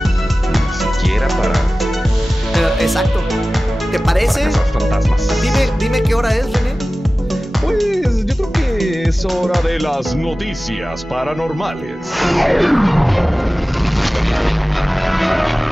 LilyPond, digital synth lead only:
\new Staff \with { instrumentName = "Digital synth lead" } { \time 4/4 \key e \major \tempo 4 = 120 e'''4 cis'''8 b''2 a'8~ | a'4 cis''4 b'8 a'4 gis'8~ | gis'4 cis''4 b'8 gis'4 a'8~ | a'4 r2. |
r1 | r1 | r1 | }